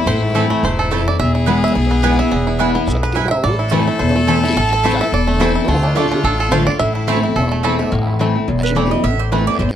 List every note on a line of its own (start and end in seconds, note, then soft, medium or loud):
0.00 0.23 A3 medium
0.00 0.92 E4 medium
0.00 1.16 E4 loud
0.06 0.50 A1 medium
0.06 0.61 A2 loud
0.06 0.22 C5 loud
0.35 0.62 E3 medium
0.35 0.45 A3 medium
0.35 0.62 A3 medium
0.35 0.63 C4 loud
0.35 0.45 E4 medium
0.35 0.63 E4 loud
0.35 0.76 A4 medium
0.35 0.45 C5 loud
0.35 0.46 A5 medium
0.50 0.89 A3 medium
0.63 1.06 E1 medium
0.63 0.90 G#2 medium
0.63 0.91 C5 medium
0.79 1.17 A4 medium
0.91 1.18 F2 medium
0.91 1.01 A3 medium
0.91 1.02 E4 medium
0.91 1.35 E4 medium
0.91 1.02 C5 medium
0.91 1.02 A5 medium
1.08 1.19 D5 medium
1.19 1.62 E1 loud
1.19 1.73 E2 medium
1.19 3.28 G#4 loud
1.19 1.35 E5 loud
1.35 1.63 E4 medium
1.46 1.74 E3 medium
1.46 1.74 G#3 loud
1.46 1.57 B3 medium
1.46 1.88 B3 medium
1.46 1.75 B3 medium
1.46 1.57 E4 loud
1.46 1.75 E4 medium
1.46 1.58 B4 medium
1.46 1.58 G#5 loud
1.64 1.75 E5 loud
1.75 2.19 B1 medium
1.75 2.29 B2 medium
1.75 2.03 E4 medium
1.91 2.29 B3 medium
2.03 2.18 E3 medium
2.03 2.19 G#3 medium
2.03 2.13 B3 medium
2.03 2.19 B3 loud
2.03 2.14 E4 medium
2.03 2.18 E4 loud
2.03 2.19 B4 medium
2.03 2.14 B4 loud
2.03 2.14 G#5 loud
2.19 2.32 B3 soft
2.19 2.31 E4 medium
2.19 2.57 E5 medium
2.31 2.75 E1 medium
2.31 2.85 E2 loud
2.31 2.72 B3 medium
2.47 2.60 E4 medium
2.59 2.75 E3 loud
2.59 2.75 G#3 medium
2.59 2.69 B3 medium
2.59 2.75 B3 medium
2.59 2.70 E4 medium
2.59 2.87 E4 medium
2.59 2.74 E4 loud
2.59 2.70 B4 loud
2.59 2.70 G#5 loud
2.75 3.13 B3 medium
2.75 2.88 B3 soft
2.75 2.87 E4 medium
2.87 3.31 B1 medium
2.87 3.15 F2 medium
2.87 3.03 E4 medium
3.03 3.26 B4 medium
3.15 3.43 G#2 medium
3.15 3.26 B3 medium
3.15 3.26 E4 medium
3.15 3.43 E4 medium
3.15 3.26 B4 medium
3.15 3.26 G#5 medium
3.28 3.44 E5 medium
3.28 3.31 G5 medium
3.44 3.87 A1 medium
3.44 3.98 A2 medium
3.44 5.70 A4 loud
3.44 3.87 D5 loud
3.59 3.86 E4 medium
3.71 3.87 E3 medium
3.71 3.82 A3 medium
3.71 4.15 A3 medium
3.71 3.87 A3 medium
3.71 3.88 C4 medium
3.71 3.82 E4 medium
3.71 3.86 E4 loud
3.71 3.82 C5 medium
3.71 3.82 A5 medium
3.87 4.01 C4 soft
3.87 4.00 E4 medium
3.87 4.26 E4 medium
3.99 4.43 E1 medium
3.99 4.54 E2 medium
3.99 4.14 C5 medium
4.16 5.27 A3 medium
4.27 4.43 E3 medium
4.27 4.38 A3 medium
4.27 4.43 A3 loud
4.27 4.43 C4 medium
4.27 4.38 E4 medium
4.27 4.42 E4 loud
4.27 4.57 A4 medium
4.27 4.38 C5 loud
4.27 4.39 A5 loud
4.43 4.56 C4 soft
4.43 4.56 E4 medium
4.43 4.82 E4 medium
4.56 4.99 A1 medium
4.56 5.10 A2 loud
4.56 4.72 A4 loud
4.73 4.85 A4 medium
4.83 4.99 E3 loud
4.83 4.94 A3 medium
4.83 4.99 A3 loud
4.83 4.99 C4 loud
4.83 4.94 E4 medium
4.83 4.98 E4 loud
4.83 4.94 C5 loud
4.83 4.99 C5 loud
4.83 4.95 A5 medium
4.99 5.12 C4 medium
4.99 5.12 E4 medium
4.99 5.12 E5 loud
5.12 5.55 E1 medium
5.12 5.66 E2 medium
5.12 5.39 D5 loud
5.27 5.68 A3 medium
5.39 5.67 E3 medium
5.39 5.50 A3 medium
5.39 5.67 A3 medium
5.39 5.67 C4 loud
5.39 5.50 E4 loud
5.39 5.68 E4 loud
5.39 5.50 C5 medium
5.39 5.55 C5 medium
5.39 5.51 A5 loud
5.55 5.68 E4 medium
5.68 6.11 D2 loud
5.68 5.94 D3 loud
5.68 5.96 A3 medium
5.68 6.81 F4 loud
5.83 6.10 D4 medium
5.95 6.23 D3 loud
5.95 6.06 A3 medium
5.95 6.23 A3 loud
5.95 7.36 A3 medium
5.95 6.23 D4 medium
5.95 6.06 F4 medium
5.95 6.24 F4 loud
5.95 6.07 D5 medium
5.95 6.07 A5 loud
6.12 6.50 D4 medium
6.23 6.67 A1 medium
6.23 6.77 A2 medium
6.23 6.39 A4 medium
6.40 6.53 A4 medium
6.51 6.67 D3 medium
6.51 6.62 A3 medium
6.51 6.67 A3 medium
6.51 6.67 D4 medium
6.51 6.62 F4 medium
6.51 6.65 F4 medium
6.51 6.66 C5 loud
6.51 6.62 D5 loud
6.51 6.62 A5 loud
6.67 6.80 D4 soft
6.67 6.79 F4 medium
6.67 6.79 D5 loud
6.79 7.23 A1 loud
6.79 7.33 A2 loud
6.79 7.79 E4 medium
6.79 6.95 E5 loud
6.95 7.22 E4 medium
7.07 7.23 E3 medium
7.07 7.23 A3 loud
7.07 7.18 A3 medium
7.07 7.23 C4 medium
7.07 7.18 E4 loud
7.07 7.21 E4 medium
7.07 7.23 C5 medium
7.07 7.18 C5 loud
7.07 7.19 A5 loud
7.23 7.36 C4 medium
7.23 7.35 E4 medium
7.23 7.62 E4 medium
7.36 7.79 E1 medium
7.36 7.90 E2 medium
7.36 7.63 A4 medium
7.52 7.90 A3 medium
7.63 7.79 E3 medium
7.63 7.74 A3 medium
7.63 7.79 A3 medium
7.63 7.79 C4 loud
7.63 7.74 E4 medium
7.63 7.77 E4 loud
7.63 7.92 A4 medium
7.63 7.74 C5 loud
7.63 7.74 A5 medium
7.79 7.92 C4 soft
7.79 7.91 E4 medium
7.79 7.92 E4 medium
7.92 8.35 A1 medium
7.92 8.45 A2 loud
8.19 8.35 E3 loud
8.19 8.35 A3 medium
8.19 8.27 A3 medium
8.19 8.35 C4 medium
8.19 8.23 E4 medium
8.19 8.34 E4 medium
8.35 8.48 C4 soft
8.35 8.48 E4 medium
8.48 8.91 E1 medium
8.48 9.01 E2 medium
8.63 8.76 B4 medium
8.75 8.90 E3 medium
8.75 8.91 A3 loud
8.75 8.83 A3 medium
8.75 8.91 C4 loud
8.75 8.89 E4 loud
8.75 8.79 E4 medium
8.75 8.91 D5 medium
8.91 9.04 C4 soft
8.91 9.03 E4 medium
8.91 9.03 D#5 medium
9.04 9.46 A1 loud
9.04 9.58 A2 medium
9.04 9.19 E5 loud
9.19 9.32 C5 medium
9.32 9.47 E3 medium
9.32 9.39 A3 medium
9.32 9.47 A3 medium
9.32 9.47 C4 loud
9.32 9.35 E4 medium
9.32 9.46 E4 loud
9.32 9.47 B4 medium
9.47 9.60 C4 soft
9.47 9.59 E4 medium
9.47 9.59 D5 loud
9.59 9.71 G#1 medium
9.59 9.71 E2 medium
9.59 9.71 C5 medium